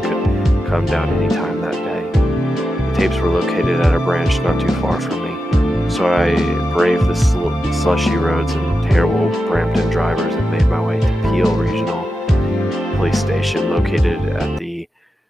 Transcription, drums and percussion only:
0.03 closed hi-hat
0.25 kick
0.45 kick, closed hi-hat
0.87 closed hi-hat
1.30 snare, closed hi-hat
1.72 closed hi-hat
2.14 kick, closed hi-hat
2.57 closed hi-hat
2.99 snare, closed hi-hat
3.41 closed hi-hat
3.84 kick, closed hi-hat
4.26 kick, closed hi-hat
4.68 snare, closed hi-hat
4.90 snare
5.11 closed hi-hat
5.53 kick, closed hi-hat
5.95 closed hi-hat
6.37 snare, closed hi-hat
6.79 closed hi-hat
7.01 kick
7.22 kick, closed hi-hat
7.64 closed hi-hat
8.06 snare, closed hi-hat
8.49 closed hi-hat
8.91 kick, closed hi-hat
9.34 closed hi-hat
9.75 snare, closed hi-hat
10.18 closed hi-hat
10.60 kick, closed hi-hat
11.02 kick, closed hi-hat
11.44 snare, closed hi-hat
11.66 snare
11.87 closed hi-hat
12.29 kick, closed hi-hat
12.72 closed hi-hat
13.14 snare, closed hi-hat
13.57 closed hi-hat
13.77 kick
13.97 kick, closed hi-hat
14.40 closed hi-hat

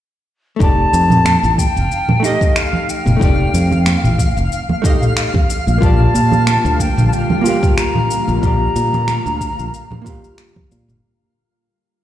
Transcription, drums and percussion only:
0.60 kick, shaker
0.94 shaker
1.10 mid tom, low conga, shaker
1.25 finger snap, high conga, shaker
1.44 shaker
1.58 kick, shaker
1.77 shaker
1.92 shaker
2.08 mid tom, high conga, low conga
2.24 shaker
2.41 kick, shaker
2.56 finger snap, shaker
2.73 low conga
2.89 shaker
3.06 mid tom, high conga, shaker
3.21 kick, shaker
3.54 shaker
3.72 low conga, shaker
3.86 finger snap, high conga, shaker
4.04 mid tom, shaker
4.19 kick, shaker
4.37 shaker
4.52 shaker
4.69 high conga, low conga
4.84 kick, shaker
5.02 mid tom, shaker
5.17 finger snap, shaker
5.34 kick, low conga
5.50 shaker
5.67 high conga, shaker
5.82 kick, shaker
6.00 mid tom
6.15 shaker
6.32 low conga, shaker
6.47 finger snap, high conga, shaker
6.65 shaker
6.80 kick, shaker
6.97 mid tom, shaker
7.13 shaker
7.30 high conga, low conga
7.46 shaker
7.63 kick, shaker
7.78 finger snap, shaker
7.95 mid tom, low conga
8.11 shaker
8.28 high conga, shaker
8.43 kick, shaker
8.76 shaker
8.93 mid tom, low conga, shaker
9.08 finger snap, high conga, shaker
9.26 shaker
9.41 kick, shaker
9.59 shaker
9.74 shaker
9.91 mid tom, high conga, low conga
10.06 kick, shaker
10.24 shaker
10.38 finger snap, shaker
10.56 kick, low conga
10.72 shaker
10.88 mid tom, high conga, shaker

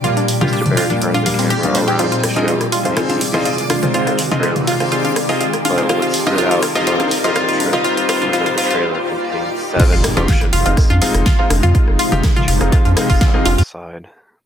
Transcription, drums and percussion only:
0.04 closed hi-hat
0.17 closed hi-hat
0.28 open hi-hat
0.41 closed hi-hat, mid tom, high conga
0.53 closed hi-hat
0.66 closed hi-hat, mid tom
0.77 open hi-hat
0.90 closed hi-hat
1.02 closed hi-hat
1.14 closed hi-hat, high conga
1.26 open hi-hat
1.39 open hi-hat
1.50 closed hi-hat
1.63 closed hi-hat
1.75 open hi-hat, high conga
1.88 closed hi-hat
1.99 closed hi-hat
2.12 closed hi-hat
2.23 cross-stick, open hi-hat
2.36 closed hi-hat, high conga
2.48 closed hi-hat
2.61 cross-stick, closed hi-hat
2.72 open hi-hat
2.85 closed hi-hat
2.97 cross-stick, closed hi-hat
3.10 closed hi-hat, high conga
3.21 open hi-hat
3.34 cross-stick, closed hi-hat
3.45 closed hi-hat
3.58 closed hi-hat
3.70 cross-stick, open hi-hat, high conga
3.83 closed hi-hat, mid tom
3.94 closed hi-hat
4.07 cross-stick, closed hi-hat
4.19 open hi-hat
4.32 closed hi-hat, mid tom, high conga
4.43 cross-stick, closed hi-hat
4.56 closed hi-hat, mid tom
4.67 open hi-hat
4.80 cross-stick, closed hi-hat
4.92 closed hi-hat
5.05 closed hi-hat, high conga
5.16 cross-stick, open hi-hat
5.29 open hi-hat
5.41 closed hi-hat
5.53 cross-stick, closed hi-hat
5.65 open hi-hat, high conga
5.78 closed hi-hat
5.89 cross-stick, closed hi-hat
6.02 closed hi-hat
6.14 open hi-hat
6.27 cross-stick, closed hi-hat, high conga
6.38 closed hi-hat
6.51 closed hi-hat
6.63 cross-stick, open hi-hat
6.75 closed hi-hat
6.87 closed hi-hat
7.00 cross-stick, closed hi-hat, high conga
7.11 open hi-hat
7.24 closed hi-hat
7.36 cross-stick, closed hi-hat
7.49 closed hi-hat
7.60 open hi-hat, high conga
7.73 cross-stick, closed hi-hat, mid tom
7.84 closed hi-hat
7.97 closed hi-hat
8.09 cross-stick, open hi-hat
8.22 closed hi-hat, mid tom, high conga
8.33 closed hi-hat
8.46 cross-stick, closed hi-hat, mid tom
8.58 open hi-hat
8.71 closed hi-hat
9.80 kick, closed hi-hat, crash
10.04 cross-stick, open hi-hat
10.17 closed hi-hat, high conga
10.28 kick, snare, closed hi-hat
10.41 cross-stick, closed hi-hat
10.53 open hi-hat
10.66 closed hi-hat
10.77 kick, cross-stick, closed hi-hat
10.90 closed hi-hat, high conga
11.02 open hi-hat
11.14 cross-stick, closed hi-hat
11.26 kick, snare, closed hi-hat
11.50 cross-stick, open hi-hat, high conga
11.63 closed hi-hat, mid tom
11.75 kick, closed hi-hat
11.88 cross-stick
11.99 open hi-hat
12.12 closed hi-hat, mid tom, high conga
12.23 kick, cross-stick, snare, closed hi-hat
12.36 closed hi-hat, mid tom
12.48 open hi-hat
12.61 cross-stick, closed hi-hat
12.72 kick, closed hi-hat
12.85 closed hi-hat, high conga
12.97 cross-stick, open hi-hat
13.10 kick, open hi-hat
13.21 kick, snare, closed hi-hat
13.34 cross-stick
13.46 open hi-hat, high conga
13.58 closed hi-hat

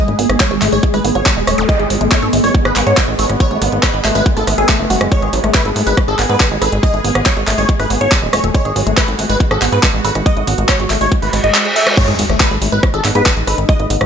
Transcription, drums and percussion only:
0.08 closed hi-hat
0.19 open hi-hat
0.30 cross-stick, closed hi-hat
0.40 kick, clap, closed hi-hat
0.51 closed hi-hat
0.62 clap, open hi-hat
0.72 open hi-hat
0.83 kick, closed hi-hat
0.94 cross-stick, open hi-hat
1.05 open hi-hat
1.15 closed hi-hat
1.26 kick, clap, closed hi-hat
1.47 cross-stick, open hi-hat
1.58 closed hi-hat
1.69 kick, closed hi-hat
1.80 closed hi-hat
1.90 open hi-hat
2.01 closed hi-hat
2.12 kick, cross-stick, clap, closed hi-hat
2.22 closed hi-hat
2.33 open hi-hat
2.44 open hi-hat
2.54 kick, closed hi-hat
2.65 cross-stick, closed hi-hat
2.76 clap, open hi-hat
2.87 closed hi-hat
2.97 kick, clap, closed hi-hat
3.19 open hi-hat
3.30 cross-stick, closed hi-hat
3.40 kick, closed hi-hat
3.51 closed hi-hat
3.62 open hi-hat
3.72 closed hi-hat
3.83 kick, cross-stick, clap, closed hi-hat
3.94 closed hi-hat
4.04 clap, open hi-hat
4.15 open hi-hat
4.26 kick, closed hi-hat
4.37 open hi-hat
4.47 cross-stick, open hi-hat
4.58 closed hi-hat
4.69 kick, clap, closed hi-hat
4.90 open hi-hat
5.01 cross-stick, closed hi-hat
5.12 kick, closed hi-hat
5.22 closed hi-hat
5.33 open hi-hat
5.44 cross-stick, closed hi-hat
5.54 kick, clap, closed hi-hat
5.65 closed hi-hat
5.76 open hi-hat
5.87 open hi-hat
5.97 kick, cross-stick, closed hi-hat
6.08 closed hi-hat
6.19 clap, open hi-hat
6.30 closed hi-hat
6.40 kick, clap, closed hi-hat
6.62 cross-stick, open hi-hat
6.72 closed hi-hat
6.83 kick, closed hi-hat
6.94 closed hi-hat
7.04 open hi-hat
7.15 cross-stick, closed hi-hat
7.26 kick, clap, closed hi-hat
7.37 closed hi-hat
7.47 clap, open hi-hat
7.58 open hi-hat
7.69 kick, closed hi-hat
7.80 cross-stick, open hi-hat
7.90 open hi-hat
8.01 closed hi-hat
8.12 kick, clap, closed hi-hat
8.33 cross-stick, open hi-hat
8.44 closed hi-hat
8.55 kick, closed hi-hat
8.65 closed hi-hat
8.76 open hi-hat
8.87 closed hi-hat
8.97 kick, cross-stick, clap, closed hi-hat
9.08 closed hi-hat
9.19 open hi-hat
9.30 open hi-hat
9.40 kick, closed hi-hat
9.51 cross-stick, closed hi-hat
9.62 clap, open hi-hat
9.72 closed hi-hat
9.83 kick, clap, closed hi-hat
10.05 open hi-hat
10.15 cross-stick, closed hi-hat
10.26 kick, closed hi-hat
10.37 closed hi-hat
10.47 open hi-hat
10.58 closed hi-hat
10.69 kick, cross-stick, clap, closed hi-hat
10.80 closed hi-hat
10.90 clap, open hi-hat
11.01 open hi-hat
11.12 kick, closed hi-hat
11.22 open hi-hat
11.33 cross-stick, open hi-hat
11.44 closed hi-hat
11.54 clap, closed hi-hat
11.65 closed hi-hat
11.76 open hi-hat
11.87 cross-stick, closed hi-hat
11.97 kick, closed hi-hat, crash
12.08 closed hi-hat
12.19 open hi-hat
12.30 cross-stick, closed hi-hat
12.40 kick, clap, closed hi-hat
12.51 closed hi-hat
12.62 open hi-hat
12.72 closed hi-hat
12.83 kick, cross-stick, closed hi-hat
12.94 closed hi-hat
13.05 clap, open hi-hat
13.15 closed hi-hat
13.26 kick, clap, closed hi-hat
13.37 closed hi-hat
13.47 cross-stick, open hi-hat
13.58 closed hi-hat
13.69 kick, closed hi-hat
13.80 closed hi-hat
13.90 open hi-hat
14.01 cross-stick, closed hi-hat

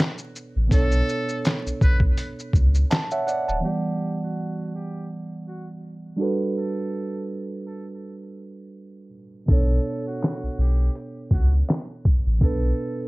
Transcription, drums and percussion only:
0.00 snare, clap
0.18 shaker
0.36 shaker
0.71 kick, closed hi-hat, shaker
0.92 shaker
1.09 shaker
1.29 shaker
1.45 snare, clap, closed hi-hat, shaker
1.67 shaker
1.81 kick, shaker
2.00 kick
2.17 closed hi-hat, shaker
2.39 shaker
2.53 kick, shaker
2.75 shaker
2.91 snare, clap, closed hi-hat, shaker
3.11 shaker
3.28 shaker
3.49 shaker
9.48 kick, closed hi-hat
10.22 snare, clap, closed hi-hat
10.95 closed hi-hat
11.31 kick
11.69 snare, clap, closed hi-hat
12.05 kick
12.41 kick, closed hi-hat

